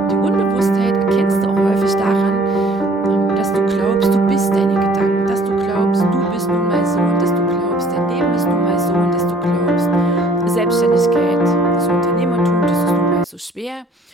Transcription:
felt piano
Already playing: G3 D4 G4 A#4
0.09 G3
0.34 G4
0.59 G3
0.83 A#4
1.08 G3
1.32 G3
1.57 G3
1.82 G4
2.06 G3
2.31 A#4
2.55 G3
2.80 D4
3.04 G3
3.29 G4
3.54 G3
3.78 A#4
4.03 G3
4.27 G3
4.52 G3
4.76 G4
5.00 G3
5.25 G4
5.50 G4
5.75 G3
6.00 F3
6.24 F3
6.49 F3
6.73 D4
6.97 F3
7.22 F4
7.47 F3
7.71 C4
7.96 F3
8.21 D4
8.45 F3
8.70 F4
8.94 F3
9.19 F3
9.43 F3
9.68 D4
9.93 F3
10.17 F4
10.42 F3
10.66 A#3
10.91 F3
11.15 D4
11.40 F3
11.65 F4
11.89 F3
12.13 F3
12.38 F3
12.62 D4
12.87 F3
13.12 F4

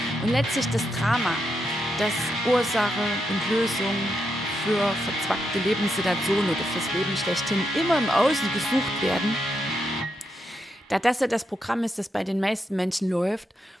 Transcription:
distorted electric guitar
0.10 D#2 A#2
0.27 D#2 A#2
0.44 E2 B2
0.61 D#2 A#2
0.78 D#2 A#2
0.96 D#2 A#2
1.13 G#2 D#3
1.31 E2 B2 E3
1.65 D#2 A#2 D#3
2.00 A2 E3
2.17 D#2 A#2
2.34 A#2 F3 A#3
2.68 B2 F#3 B3
3.04 G#2 D#3 G#3
3.40 D#2 A#2 D#3
3.74 E2 B2 E3
4.08 D#2 A#2 D#3
4.44 D#2 A#2 D#3
4.78 D#2 A#2 D#3
5.13 D#2 A#2 D#3
5.48 D#2 A#2 D#3
5.83 D#2 A#2 D#3
6.19 D#2 A#2 D#3
6.52 D#2 A#2 D#3
6.88 C#3 G#3 C#4
7.23 C#3 G#3 C#4
7.58 C#3 G#3 C#4
7.93 C#3 G#3 C#4
8.29 C#3 G#3 C#4
8.64 C#3 G#3 C#4
8.99 C#3 G#3 C#4
9.33 C#3 G#3 C#4
9.69 D#2 A#2 D#3

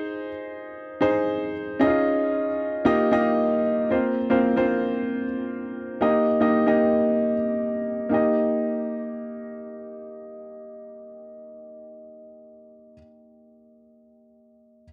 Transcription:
grand piano
Already playing: D#4 G#4 C5
1.01 D#4 G#4 C5
1.79 C#4 D#4 E4 G#4 D#5
1.86 F4
2.85 A#3 D#4 F4 G4 D#5
3.11 A#3 D#4 F4 G4 D#5
3.90 A#3 C4 F4 C5
4.30 A#3 C4 F4 C5
4.56 A#3 C4 F4 C5
6.01 A#3 D#4 G4 D#5
6.40 A#3 D#4 G4 D#5
6.66 A#3 D#4 G4 D#5
8.09 A#3 D#4 G4
8.14 D#5

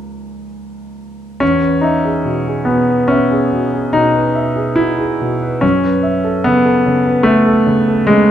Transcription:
grand piano
Already playing: F3 A#3 D#4 G#4 C#5
1.40 E2 C#4
1.61 B4
1.81 D#4 E5
2.05 G#4
2.25 B2
2.47 G#4
2.65 B2 B3
2.89 B4
3.08 C#4 E5
3.31 G#4
3.53 B2
3.74 G#4
3.93 B2 D#4
4.14 B4
4.35 E5
4.56 G#4
4.76 B2 E4
4.99 G#4
5.21 B2
5.42 B4
5.61 F#2 C#4
5.84 B4
6.03 E5
6.24 A4
6.44 C#3 B3
6.65 A4
6.86 C#3
7.06 B4
7.23 A3 E5
7.46 A4
7.67 C#3
7.88 A4
8.07 C#3 G#3

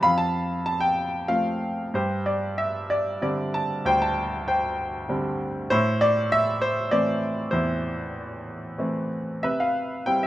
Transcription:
grand piano
0.03 F2 F5 B5
0.18 A5
0.66 A5
0.80 G5
1.28 F3 A3 C4 F5
1.94 G2 G4 C5
2.26 D5
2.58 E5
2.90 D5
3.22 D3 G3 C4 D5
3.54 A5
3.85 D2 C5 G5
4.02 A5
4.48 C5 G5
5.09 D3 G3 C4
5.70 A2 E4 C5
6.01 D5
6.32 E5
6.62 C5
6.91 E3 A3 C4 D5
7.51 E2 E4 C5
8.78 E3 A3 C4
9.43 C3 B4 E5
9.60 F5
10.06 G3 C4 E4 G5
10.23 E5

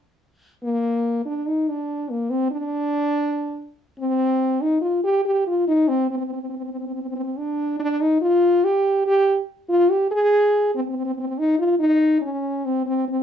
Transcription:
french horn
0.63 A#3
1.25 D4
1.47 D#4
1.69 D4
2.11 A#3
2.30 C4
2.51 D4
3.99 C4
4.61 D#4
4.81 F4
5.04 G4
5.25 G4
5.47 F4
5.68 D#4
5.88 C4
6.10 C4
6.18 C4
6.25 C4
6.32 C4
6.41 C4
6.49 C4
6.56 C4
6.64 C4
6.71 C4
6.79 C4
6.86 C4
6.94 C4
7.02 C4
7.08 C4
7.16 C4
7.23 C4
7.37 D4
7.80 D4
8.01 D#4
8.22 F4
8.64 G4
9.06 G4
9.69 F4
9.90 G4
10.11 G#4
10.75 C4
10.82 C4
10.89 C4
10.96 C4
11.05 C4
11.14 C4
11.20 C4
11.27 C4
11.38 D#4
11.59 F4
11.79 D#4
12.21 C#4
12.65 C4
12.86 C4
13.08 C4

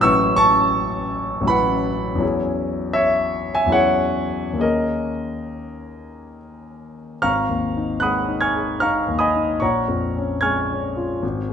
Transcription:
grand piano
Already playing: A1 F#3
0.00 C#4 E4 B4 C#6 E6
0.36 A5 C#6
1.41 A1 F#3 C#4
1.47 E4 B4 F#5 B5
2.15 E2 F#3 C#4
2.21 E4 G#4
2.93 C#5 E5
3.55 E5 G#5
3.66 E2 F#3 C#4
3.70 E4 G#4 C#5 F#5
4.53 D#2 A#3 C#4
4.59 G#4 A#4 D#5
7.22 G#1 F5 A#5 C#6 F6
7.49 D#2
7.77 D#4
8.00 G#3 F#5 B5 D#6 F#6
8.28 D#4
8.41 G#5 C#6 F6 G#6
8.56 G#4
8.80 D#4 F5 A#5 C#6 F6
9.08 D#2
9.19 D#5 G#5 B5 D#6
9.35 D#4
9.60 A#1 C#5 F#5 A#5 C#6
9.88 F2
10.17 C#4
10.41 G#3 G#5 C#6 F6 G#6
10.71 C#4
10.97 F4
11.23 G#1
11.49 G#3

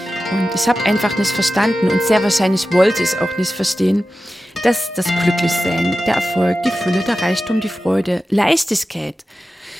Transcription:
guzheng
Already playing: F3 C4 F4 G4 C5 F5
0.06 G5 A#5
0.12 D#5 F5
0.20 C5
0.25 A#4
0.76 C3 C5
0.89 C5
0.95 C5
1.02 C5
1.10 C5
1.17 C5
1.24 C5
1.35 C5
1.63 A#4
1.90 C5
2.16 A#4
2.49 G4
2.71 C5
2.90 D#5
2.97 C5
4.56 D#5
5.05 F3 F5
5.16 F5
5.23 F5
5.29 F5
5.37 F5
5.43 F5
5.51 F5
5.58 F5
5.65 F5
5.71 F5
5.78 F5
5.84 F5
5.92 F5
5.98 F5
6.13 F5
6.66 D#5
6.72 D#5
6.81 D#5
6.88 D#5
6.93 D#5
7.00 D#5
7.08 D#5
7.18 D#5
7.47 E5
7.65 F5

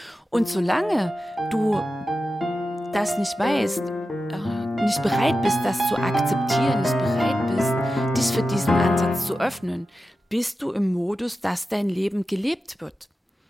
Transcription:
grand piano
0.34 F3
0.69 D#5
1.05 F5
1.37 D#3 G5
1.72 C#3 G#5
2.07 D#3 G5
2.41 F3 F5
2.93 D#5
3.08 F5
3.43 G3 C5
3.76 F3
4.10 D#3
4.45 A#2
4.78 F5
4.96 C#3
5.12 C3 G5
5.28 A#2
5.45 B2 G#5
5.80 G#5
5.97 C3
6.14 D3 G5
6.32 B2
6.50 C3 F5
6.67 C#3
6.84 C3 D#5
7.05 A#2
7.20 G#2 F5
7.40 A#2
7.58 C3 E5
7.77 C#3
7.97 C3
8.14 A#2
8.34 C3
8.52 C#3
8.67 F2 C3 G#3 C4 F4 G#4 G#5

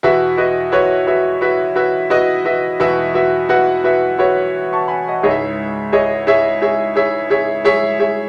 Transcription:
grand piano
0.03 E2 B2 E4 F#4 B4 E5
0.37 E4 F#4 B4 D#5
0.72 E4 F#4 B4 C#5
1.06 E4 F#4 B4 E5
1.41 E4 F#4 B4 E5
1.75 E4 F#4 B4 E5
2.10 E4 F#4 B4 D#5
2.45 E4 F#4 B4 E5
2.80 E2 B2 E4 F#4 B4 E5
3.14 E4 F#4 B4 E5
3.49 E4 F#4 B4 F#5
3.84 E4 F#4 B4 E5
4.18 E4 F#4 B4 C#5
4.73 A5 C#6
4.88 G#5 B5
5.08 D#5 F#5
5.23 C#2 G#2 E4 G#4 C#5 D#5
5.30 E5
5.92 E4 G#4 C#5 D#5
6.27 E4 G#4 C#5 E5
6.61 E4 G#4 C#5 E5
6.95 E4 G#4 C#5 E5
7.30 E4 G#4 C#5 E5
7.65 E4 G#4 C#5 E5
7.99 E4 G#4 C#5 E5

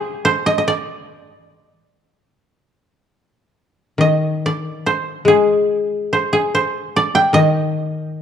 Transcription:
koto
Already playing: G#4 C5
0.25 C5
0.46 D#5
0.58 D#5
0.68 D5
3.98 D#3 D#5
4.46 D5
4.86 C5
5.25 G#3 G#4
6.13 C5
6.33 G#4
6.55 C5
6.96 D5
7.15 G5
7.33 D#3 D#5

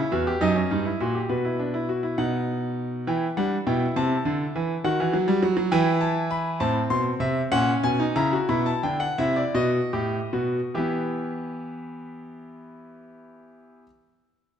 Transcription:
grand piano
Already playing: E4 C#5
0.12 E2 F#4
0.27 G4
0.41 F#2 D#4 D#5
0.56 C#4
0.71 G2 D#4
0.85 E4
1.00 A#2 F#4
1.15 G4
1.29 B2 F#4 B4
1.45 E4
1.59 D4
1.74 E4
1.89 F#4
2.03 E4
2.18 B2 D#4 F#5
3.07 E3 E4 G5
3.37 G3 D4 F#5
3.67 B2 E4 G5
3.96 C3 A5
4.25 D3
4.55 E3
4.84 D#3 F#4 F#5
5.00 E3
5.13 F#3
5.28 G3
5.43 F#3
5.57 F#3
5.72 E3 E4 G5
6.01 A5
6.31 B5
6.60 A2 C4 A5
6.90 B2 C6
7.20 C3 E5
7.52 A#2 C#4 F#5
7.83 B2 G#5
8.00 D#4
8.16 C#3 E4 A#5
8.32 F#4
8.49 B2 E4 B5
8.66 A5
8.83 D3 D4 G5
9.00 F#5
9.18 C3 E4 E5
9.36 D5
9.54 B2 F#4 D#5
9.93 A2 G4
10.33 B2 F#4
10.74 E3 B3 E4 G4 E5

